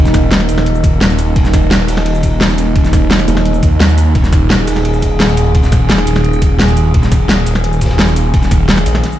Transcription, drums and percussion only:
0.05 snare, shaker
0.14 kick, snare, closed hi-hat, ride, shaker
0.31 snare, closed hi-hat, ride
0.40 snare
0.48 closed hi-hat, ride, shaker
0.58 snare
0.66 closed hi-hat
0.75 shaker
0.84 kick, closed hi-hat, ride, shaker
1.01 snare, closed hi-hat, ride
1.10 shaker
1.19 closed hi-hat, ride, shaker
1.36 kick, closed hi-hat, ride
1.45 snare, shaker
1.53 kick, snare, closed hi-hat, ride, shaker
1.71 snare, closed hi-hat, ride
1.88 snare, closed hi-hat, open hi-hat, shaker
1.97 snare
2.06 closed hi-hat, ride
2.15 shaker
2.23 kick, closed hi-hat, ride, shaker
2.41 snare, closed hi-hat, ride
2.49 snare, shaker
2.58 closed hi-hat, ride, shaker
2.67 ride
2.76 kick, closed hi-hat, ride
2.84 snare, shaker
2.93 kick, snare, closed hi-hat, ride, shaker
3.10 snare, closed hi-hat, ride
3.19 snare, shaker
3.28 closed hi-hat, ride, shaker
3.37 snare
3.45 closed hi-hat, ride
3.54 shaker
3.62 kick, closed hi-hat, ride, shaker
3.80 snare, closed hi-hat, ride
3.89 shaker
3.98 closed hi-hat, ride, shaker
4.15 kick, closed hi-hat, ride
4.23 snare, shaker
4.32 kick, snare, closed hi-hat, ride, shaker
4.50 snare, closed hi-hat, ride
4.67 snare, closed hi-hat, open hi-hat, shaker
4.76 snare
4.85 closed hi-hat, ride
4.94 shaker
5.02 kick, closed hi-hat, ride, shaker
5.20 snare, closed hi-hat, ride
5.29 snare, shaker
5.37 closed hi-hat, ride, shaker
5.46 ride
5.55 kick, closed hi-hat, ride
5.63 snare, shaker
5.72 kick, snare, closed hi-hat, ride, shaker
5.89 snare, closed hi-hat, ride
5.98 snare
6.07 closed hi-hat, ride, shaker
6.16 snare
6.24 closed hi-hat
6.33 shaker
6.42 kick, closed hi-hat, ride, shaker
6.59 snare, closed hi-hat, ride
6.68 shaker
6.76 closed hi-hat, ride, shaker
6.94 kick, closed hi-hat, ride
7.03 snare, shaker
7.12 kick, snare, closed hi-hat, ride, shaker
7.29 snare, closed hi-hat, ride
7.46 closed hi-hat, ride, shaker
7.55 snare
7.64 closed hi-hat, ride
7.73 shaker
7.81 kick, snare, closed hi-hat, ride, shaker
7.85 snare, ride
7.90 snare, ride
7.98 snare, closed hi-hat, ride
8.08 snare, shaker
8.16 closed hi-hat, ride, shaker
8.25 ride
8.34 kick, closed hi-hat, ride
8.42 snare, shaker
8.51 kick, snare, closed hi-hat, ride, shaker
8.69 snare, closed hi-hat, ride
8.77 snare, shaker
8.86 closed hi-hat, ride, shaker
8.94 snare
9.04 snare, closed hi-hat
9.12 shaker

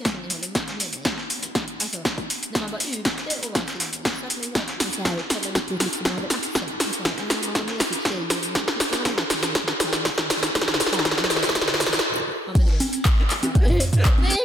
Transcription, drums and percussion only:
0.05 kick, snare, closed hi-hat, shaker
0.30 closed hi-hat, open hi-hat, shaker
0.43 closed hi-hat, shaker
0.55 kick, snare, closed hi-hat, shaker
0.68 snare, closed hi-hat
0.80 closed hi-hat, open hi-hat, shaker
0.93 closed hi-hat, shaker
1.05 kick, snare, closed hi-hat, shaker
1.18 snare
1.30 closed hi-hat, open hi-hat, shaker
1.43 closed hi-hat, shaker
1.55 kick, snare, closed hi-hat, shaker
1.68 closed hi-hat
1.80 closed hi-hat, open hi-hat, shaker
1.93 closed hi-hat, shaker
2.05 kick, snare, closed hi-hat, shaker
2.18 kick, closed hi-hat
2.30 closed hi-hat, open hi-hat, shaker
2.43 closed hi-hat, shaker
2.55 kick, snare, closed hi-hat, shaker
2.68 closed hi-hat
2.80 open hi-hat, shaker
2.93 closed hi-hat, shaker
3.05 kick, snare, closed hi-hat, shaker
3.18 snare, closed hi-hat
3.30 closed hi-hat, open hi-hat, shaker
3.43 closed hi-hat, shaker
3.55 kick, snare, closed hi-hat, shaker
3.68 snare, closed hi-hat
3.80 snare, closed hi-hat, open hi-hat, shaker
3.93 closed hi-hat, shaker
4.05 kick, snare, closed hi-hat, shaker
4.30 closed hi-hat, open hi-hat, shaker
4.43 closed hi-hat, shaker
4.55 kick, snare, closed hi-hat, shaker
4.68 snare, closed hi-hat
4.80 snare, closed hi-hat, open hi-hat, shaker
4.93 closed hi-hat, shaker
5.05 kick, snare, closed hi-hat, shaker
5.18 snare
5.30 snare, closed hi-hat, open hi-hat, shaker
5.43 closed hi-hat, shaker
5.55 kick, snare, closed hi-hat, shaker
5.68 closed hi-hat
5.80 snare, closed hi-hat, open hi-hat, shaker
5.93 closed hi-hat, shaker
6.05 kick, snare, closed hi-hat, shaker
6.18 kick, closed hi-hat
6.30 snare, closed hi-hat, open hi-hat, shaker
6.43 closed hi-hat, shaker
6.55 kick, snare, closed hi-hat, shaker
6.68 closed hi-hat
6.80 snare, open hi-hat, shaker
6.93 closed hi-hat, shaker
7.05 kick, snare, closed hi-hat, shaker
7.18 snare, closed hi-hat
7.30 snare, closed hi-hat, open hi-hat, shaker
7.43 closed hi-hat, shaker
7.55 kick, snare, closed hi-hat, shaker
7.68 snare, closed hi-hat
7.80 snare, closed hi-hat, open hi-hat, shaker
7.93 closed hi-hat, shaker
8.05 kick, snare, closed hi-hat, shaker
8.30 snare, closed hi-hat, open hi-hat, shaker
8.43 closed hi-hat, shaker
8.55 kick, snare, closed hi-hat, shaker
8.68 snare, closed hi-hat
8.80 snare, closed hi-hat, open hi-hat, shaker
8.93 snare, closed hi-hat, shaker
9.05 kick, snare, closed hi-hat, shaker
9.18 snare
9.30 snare, closed hi-hat, open hi-hat, shaker
9.43 snare, closed hi-hat, shaker
9.55 kick, snare, closed hi-hat, shaker
9.68 snare, closed hi-hat
9.80 snare, closed hi-hat, open hi-hat, shaker
9.93 snare, closed hi-hat, shaker
10.05 kick, snare, closed hi-hat, shaker
10.18 kick, snare, closed hi-hat
10.30 snare, closed hi-hat, open hi-hat, shaker
10.43 snare, closed hi-hat, shaker
10.55 kick, snare, closed hi-hat, shaker
10.61 snare
10.68 snare, closed hi-hat
10.74 snare
10.80 snare, open hi-hat, shaker
10.86 snare
10.93 snare, closed hi-hat, shaker
10.99 snare
11.05 kick, snare, closed hi-hat, shaker
11.11 snare
11.18 snare, closed hi-hat
11.24 snare
11.30 snare, closed hi-hat, open hi-hat, shaker
11.36 snare
11.43 snare, closed hi-hat, shaker
11.49 snare
11.55 kick, snare, closed hi-hat, shaker
11.61 snare
11.68 snare, closed hi-hat
11.74 snare
11.80 kick, snare, closed hi-hat, open hi-hat, shaker
11.86 snare
11.93 snare, closed hi-hat, shaker
11.99 snare
12.55 kick, closed hi-hat, crash, shaker
12.68 snare, closed hi-hat
12.80 closed hi-hat, open hi-hat, high conga, shaker
12.93 closed hi-hat, shaker
13.05 kick, snare, clap, closed hi-hat, shaker
13.18 snare
13.30 clap, closed hi-hat, open hi-hat, shaker
13.43 closed hi-hat, high conga, shaker
13.55 kick, closed hi-hat, shaker
13.68 closed hi-hat, mid tom
13.80 closed hi-hat, open hi-hat, shaker
13.93 closed hi-hat, mid tom, shaker
14.05 kick, snare, clap, closed hi-hat, shaker
14.18 closed hi-hat, high conga
14.30 closed hi-hat, open hi-hat, shaker

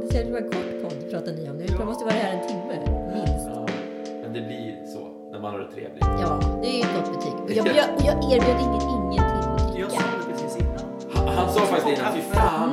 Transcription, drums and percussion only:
0.10 kick, closed hi-hat
0.52 finger snap, snare
0.90 closed hi-hat
1.68 kick, closed hi-hat
2.10 finger snap, snare
2.48 closed hi-hat
2.86 kick
3.26 kick, closed hi-hat
3.68 finger snap, snare
4.05 closed hi-hat
6.01 kick, shaker
6.25 shaker
6.41 kick, closed hi-hat, shaker
6.81 finger snap, snare, shaker
7.04 shaker
7.22 closed hi-hat, shaker
7.60 shaker
7.83 shaker
7.99 kick, closed hi-hat, shaker
8.39 finger snap, snare, shaker
8.62 shaker
8.80 closed hi-hat, shaker
9.18 kick, shaker
9.42 shaker
9.58 kick, closed hi-hat, shaker
9.98 finger snap, snare, shaker
10.21 shaker
10.38 closed hi-hat, shaker
10.60 kick
10.78 shaker
11.00 shaker
11.16 kick, closed hi-hat, shaker
11.56 finger snap, snare, shaker
11.78 shaker
11.96 closed hi-hat, shaker
12.34 kick, shaker

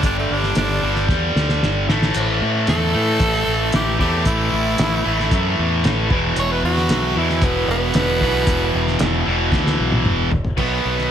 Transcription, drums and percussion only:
0.03 kick, closed hi-hat
0.43 snare
0.55 snare, closed hi-hat
0.96 snare
1.09 kick, snare
1.36 snare
1.49 snare
1.63 snare
1.89 snare
2.02 snare
2.14 closed hi-hat, crash
2.67 snare, closed hi-hat
3.20 kick, closed hi-hat
3.72 snare, closed hi-hat
3.99 kick, snare
4.25 kick, closed hi-hat
4.78 snare, closed hi-hat
5.20 snare
5.31 kick, closed hi-hat
5.84 snare, closed hi-hat
6.10 kick
6.36 closed hi-hat
6.77 snare
6.89 snare, closed hi-hat
7.30 snare
7.42 kick, closed hi-hat
7.94 snare, closed hi-hat
8.21 kick, snare
8.47 kick, closed hi-hat
8.88 snare
8.99 snare, closed hi-hat
9.52 kick, snare
9.67 snare
9.92 high tom
10.05 mid tom
10.32 floor tom
10.45 floor tom
10.58 kick, crash
10.99 snare

